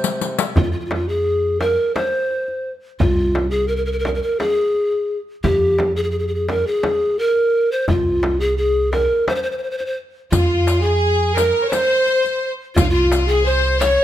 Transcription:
Already playing: C3 C5
0.04 riq, darbuka ka
0.21 riq
0.39 riq
0.56 F2 F4, darbuka dum, frame drum
0.63 F4
0.72 F4
0.80 F4
0.85 F4
0.91 F4, darbuka tek, frame drum
1.08 G#4
1.60 A#4, darbuka tek, frame drum
1.95 C5, darbuka tek, frame drum
2.31 darbuka ka
2.48 darbuka ka
3.00 C2 F4, frame drum, darbuka dum
3.35 darbuka tek, frame drum
3.51 G#4
3.68 A#4
3.76 A#4
3.86 A#4
3.92 A#4
3.99 A#4
4.05 A#4, darbuka tek, frame drum
4.14 A#4
4.22 A#4
4.40 G#4, darbuka tek, frame drum
4.75 darbuka ka
4.92 darbuka ka
5.43 F2 G4, darbuka dum, frame drum
5.78 darbuka tek, frame drum
5.96 G#4
6.04 G#4
6.11 G#4
6.19 G#4
6.28 G#4
6.35 G#4
6.49 A#4, darbuka tek, frame drum
6.67 G#4
6.83 darbuka tek, frame drum
7.18 A#4, darbuka ka
7.36 darbuka ka
7.72 C5
7.88 C2 F4, darbuka dum, frame drum
8.23 darbuka tek, frame drum
8.40 G#4
8.58 G#4
8.92 A#4, darbuka tek, frame drum
9.28 C5, darbuka tek, frame drum
9.35 C5
9.43 C5
9.51 C5
9.58 C5
9.63 C5
9.71 C5
9.78 C5, darbuka ka
9.86 C5
10.31 F2 F4, riq, darbuka dum, frame drum
10.67 riq, darbuka tek
10.82 G#4
11.34 A#4, riq, darbuka tek, frame drum
11.65 C#5
11.69 C5, riq, darbuka tek, frame drum
12.07 riq, darbuka ka
12.24 riq, darbuka ka
12.75 C2 F4, riq, darbuka dum, frame drum
12.83 D#4
12.89 F4
13.12 riq, darbuka tek, frame drum
13.28 G#4
13.45 C5
13.80 C#5, riq, darbuka tek, frame drum

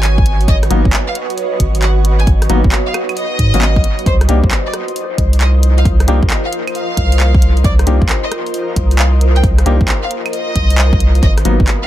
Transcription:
Already playing: G#1 F#4 B4 C#5 D#5 G#5
0.03 clap, closed hi-hat
0.18 kick
0.26 closed hi-hat
0.41 closed hi-hat
0.48 G#1 D#5, kick, closed hi-hat
0.63 cross-stick, closed hi-hat
0.70 G#1 F#3 A#3 B3 D#4, closed hi-hat
0.85 G#1, kick
0.93 clap, closed hi-hat
1.08 F5
1.15 closed hi-hat
1.30 closed hi-hat
1.38 closed hi-hat
1.60 G#1, kick, closed hi-hat
1.75 closed hi-hat
1.82 F#5, clap, closed hi-hat
2.05 closed hi-hat
2.20 G#5, closed hi-hat
2.27 G#1, kick, closed hi-hat
2.42 cross-stick, closed hi-hat
2.50 G#1 F#3 A#3 B3 D#4, closed hi-hat
2.64 G#1, kick
2.72 clap, closed hi-hat
2.87 F5
2.94 cross-stick, closed hi-hat, claves
3.09 closed hi-hat, claves
3.17 D#5, closed hi-hat
3.39 G#2, kick, closed hi-hat
3.54 G#1 F#3 A#3 B3 C#4, closed hi-hat
3.62 clap, closed hi-hat
3.76 B1, kick
3.84 closed hi-hat
3.99 closed hi-hat
4.06 C2 F4 C5, kick, closed hi-hat
4.21 cross-stick, closed hi-hat
4.29 C2 A#3 D4 D#4 G4, closed hi-hat
4.35 A#4
4.44 C2, kick
4.51 clap, closed hi-hat
4.66 D5
4.74 cross-stick, closed hi-hat
4.88 closed hi-hat
4.96 closed hi-hat
5.18 C2, kick, closed hi-hat
5.33 closed hi-hat
5.41 D#5, clap, closed hi-hat
5.63 closed hi-hat
5.78 F5, closed hi-hat
5.85 C2, kick, closed hi-hat
6.00 cross-stick, closed hi-hat
6.08 C2 A#3 D4 D#4 G4, closed hi-hat
6.23 C2, kick
6.30 clap, closed hi-hat
6.45 F5
6.53 closed hi-hat
6.67 closed hi-hat, claves
6.75 F5, closed hi-hat
6.97 C2, kick, closed hi-hat
7.12 closed hi-hat
7.20 clap, closed hi-hat
7.35 kick
7.42 closed hi-hat
7.57 closed hi-hat
7.64 C2 D5, kick, closed hi-hat
7.79 cross-stick, closed hi-hat
7.87 C2 A#3 D4 D#4 G4, closed hi-hat
8.02 C2, kick
8.09 clap, closed hi-hat
8.24 D#5
8.32 cross-stick, closed hi-hat
8.46 closed hi-hat
8.54 closed hi-hat
8.76 C2, kick, closed hi-hat
8.91 closed hi-hat
8.99 F5, clap, closed hi-hat
9.21 closed hi-hat
9.36 G5, closed hi-hat
9.44 C2, kick, closed hi-hat
9.59 cross-stick, closed hi-hat
9.66 C2 A#3 D4 D#4 G4, closed hi-hat
9.81 C2, kick
9.88 clap, closed hi-hat
10.03 F5
10.11 closed hi-hat
10.26 closed hi-hat, claves
10.33 D#5, closed hi-hat
10.56 C2, kick, closed hi-hat
10.70 closed hi-hat
10.78 clap, closed hi-hat
10.93 C2, kick
11.00 closed hi-hat
11.15 closed hi-hat
11.23 G#1 F#4 B4 D#5, kick, closed hi-hat
11.38 cross-stick, closed hi-hat
11.45 G#1 F#3 A#3 B3 D#4, closed hi-hat
11.60 G#1 B4, kick
11.68 clap, closed hi-hat
11.82 F5

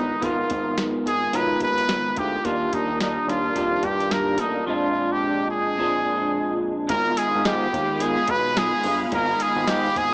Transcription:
Already playing: G1 G#2 D#3 G#3 B3 D#4 F4 A#4 A#5
0.20 G#1 G#2 D#3 G#3 B3 D#4 F4 A#4, kick, closed hi-hat
0.24 B3 F4
0.50 G#1, kick, closed hi-hat
0.78 snare, closed hi-hat
1.06 G#1 G#4, closed hi-hat
1.33 B1 G#2 D#3 G#3 B3 D#4 F4 B4 A#5, closed hi-hat
1.60 D#2 B4, kick, closed hi-hat
1.78 closed hi-hat
1.89 G#1, snare, closed hi-hat
2.16 D2 G#3 B3 F4 G4, kick, closed hi-hat
2.44 D#2 D#3 G3 A#3 D4 F4 G4, kick, closed hi-hat
2.73 D#2 D#4, kick, closed hi-hat
2.98 D#3 G3 A#3 D4 D#4, snare, closed hi-hat
3.27 D#2 F4, snare, closed hi-hat
3.55 F2 D#3 G3 A#3 D4 F4 G4, kick, closed hi-hat
3.83 G2 G4, kick, closed hi-hat
4.00 closed hi-hat
4.11 A#4, snare, closed hi-hat
4.38 A1 A#3 D4 D#4, closed hi-hat
4.42 G3
4.65 A#2 F3 C4 D4 F4
4.69 G#3 D4 F4
5.12 G4
5.51 G#4
5.77 A#2 F3 G#3 C4 D4 F4 G#4
5.82 D4
6.88 G#1 G#2 D#3 G#3 B3 A#4 F5 B5 D#6, kick, closed hi-hat
6.93 F4
7.17 G#4, closed hi-hat
7.35 G#1
7.45 G#2 G4, snare, closed hi-hat
7.73 D#2, kick, closed hi-hat
7.99 D#3 G#3 B3 F4 G#4, closed hi-hat
8.28 B1 B4, kick, closed hi-hat
8.57 G#4, snare, closed hi-hat
8.83 G1 G#3 B3 F4, open hi-hat
9.11 G#1 G#2 D#3 G#3 B3 A#4, kick, closed hi-hat
9.16 F4
9.40 G#4, closed hi-hat
9.56 G#1
9.67 G#2 G4, snare, closed hi-hat
9.96 G#1 G#4, kick, closed hi-hat

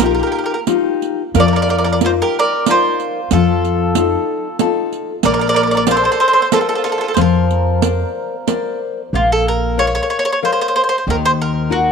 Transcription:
Already playing: A#1
0.00 D#4 F4 G4, riq
0.06 A#4
0.11 G4 A#4
0.19 G4 A#4
0.27 G4
0.32 G4 A#4
0.38 A#4
0.44 G4 A#4
0.50 G4
0.54 A#4
0.67 D#4 F4 G4, riq
1.02 riq
1.34 F2 F3 A#4, riq
1.40 D5
1.46 A#4 D5
1.53 A#4 D5
1.62 A#4 D5
1.69 A#4 D5, riq
1.78 A#4 D5
1.84 A#4 D5
1.92 A#4 D5
2.01 D#4 F4 A#4, riq
2.06 C5
2.22 G4 A#4
2.39 A#4 D5
2.66 D#4 F4 A#4, riq
2.71 C5
3.00 riq
3.31 F2 F3 F4 A4, riq
3.65 riq
3.95 D#4 F4 A4, riq
4.59 D#4 F4 A4, riq
4.92 riq
5.23 A#1 A#3 A#4 D5, riq
5.33 A#4 D5
5.39 A#4 D5
5.48 A#4 D5
5.54 A#4 D5, riq
5.62 A#4 D5
5.67 A#4 D5
5.75 A#4 D5
5.86 F4 A#4 C5 D5, riq
5.91 C5
5.96 A4 C5
6.04 A4 C5
6.12 A4 C5
6.20 A4 C5
6.28 A4 C5
6.33 A4 C5
6.41 A4 C5
6.52 F4 A4 A#4 C5 D5, riq
6.61 F4 A4
6.69 F4 A4
6.75 F4 A4
6.84 F4 A4, riq
6.90 F4 A4
6.98 F4 A4
7.04 F4
7.08 A4
7.14 F2 F3 F4 C5, riq
7.21 A#4
7.51 riq
7.82 A#4 C5 D5, riq
8.47 A#4 C5 D5, riq
9.13 A#1 A#3 F4
9.32 A4
9.48 A#4
9.78 A#4 C#5 F5
9.87 C#5
9.95 C#5
10.03 C#5
10.10 C#5
10.19 C#5
10.25 C#5
10.32 C#5
10.42 A#4 C5 C#5 F5
10.52 C5
10.61 C5
10.68 C5
10.76 C5
10.84 C5
10.89 C5
10.98 C5
11.07 D#2 D#3 A#4
11.25 C5
11.42 A#4
11.70 D#4 F#4 A#4

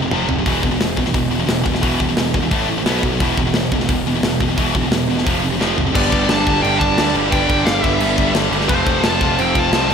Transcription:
Already playing: F1
0.02 F2 C3
0.11 F1 F2 C3 F3, mid tom
0.28 F1 F2 C3, floor tom
0.38 F2 C3
0.46 E1 E2 B2 E3, kick, open hi-hat
0.63 E1 E2 B2, kick
0.71 E2 B2
0.79 E1 E2 B2, snare, open hi-hat
0.97 E1 E2 B2, kick
1.06 E2 B2, snare
1.14 E1 E2 B2, kick, open hi-hat
1.29 E1 E2 B2
1.39 E2 B2
1.46 E1 E2 B2, snare, open hi-hat
1.64 E1 E2 B2, kick
1.74 E2 B2, snare
1.82 E1 E2 B2 E3, kick, open hi-hat
2.00 E1 E2 B2, kick
2.09 E2 B2
2.16 E1 E2 B2, snare, open hi-hat
2.34 E1 E2 B2, kick
2.42 E2 B2
2.51 A1 A2 E3 A3, kick, open hi-hat
2.68 A1 A2 E3
2.78 A2 E3
2.84 B1 B2 F#3 B3, snare, open hi-hat
3.03 B1 B2 F#3, kick
3.13 B2 F#3
3.20 E1 E2 B2 E3, kick, open hi-hat
3.37 E1 E2 B2, kick
3.47 E2 B2
3.54 E1 E2 B2, snare, open hi-hat
3.72 E1 E2 B2, kick
3.80 E2 B2, snare
3.89 E1 E2 B2, kick, open hi-hat
4.05 E1 E2 B2
4.16 E2 B2
4.22 E1 E2 B2, snare, open hi-hat
4.40 E1 E2 B2, kick
4.50 E2 B2
4.58 E1 E2 B2 E3, kick, open hi-hat
4.75 E1 E2 B2, kick
4.84 E2 B2
4.91 E1 E2 B2, snare, open hi-hat
5.08 E1 E2 B2
5.18 E2 B2, snare
5.26 F1 F2 C3 F3, kick, open hi-hat
5.42 F1 F2 C3
5.53 F2 C3
5.60 F1 F2 C3 F3, snare
5.78 F#1 F2 C3, floor tom
5.87 F2 C3
5.94 G1 G2 D3 G3 B3 D4 A4 B4 D5, kick, crash
6.12 G1, kick, crash
6.29 G1 D4 A5, snare, crash
6.46 G1 G2 D3 G3, kick, crash
6.62 G1 D4 G5, crash
6.79 D4 A5, kick, crash
6.98 D2 G2 D3 G3, snare, crash
7.14 G1 G2 D3 G3, crash
7.32 G1 G2 D3 D4 G5, kick, crash
7.36 G3
7.49 G1, kick, crash
7.65 G1 D4 F5, snare, crash
7.81 G1 D3 G3 B3 E5, kick, crash
7.86 G2
8.00 G1, crash
8.18 G1, kick, crash
8.34 G1 G2 D3 G3, snare, crash
8.50 G1 G2 D3 G3, crash
8.61 snare
8.68 F1 F2 C3 F3 A3 C4 G4 C5, kick, crash
8.86 F1, kick, crash
9.03 F1 F4 A5, snare, crash
9.20 F1 F2 C3 F3, kick, crash
9.39 F1 C4 G5, crash
9.55 F4 A5, kick, crash
9.72 C2 F2 C3 F3, snare, crash
9.88 F1 F3, snare, crash

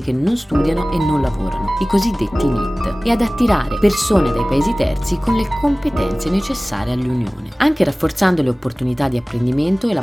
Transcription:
0.51 D#1 F#3 D#4 D#6
0.56 F4 A#4
0.77 B5
1.00 A#5
1.23 D#1
1.68 B5
1.90 A#5
2.32 D#1 F#3 D#4 D#6
2.37 F4 G#4
2.58 D#6
2.80 D6
3.48 D#1 D#6
3.71 D#6
3.82 F#1
3.93 D6
4.12 D#1 F#3 D#4 D#6
4.17 F4 A#4
4.39 B5
4.61 A#5
4.84 F#1
5.29 B5
5.51 A#5
5.93 D#1 F#3 D#4 D#6
5.97 F4 A#4
6.19 D#6
6.41 D6
7.09 D#1 A#5
7.52 F#3 D#4 F4 A#4 G#5

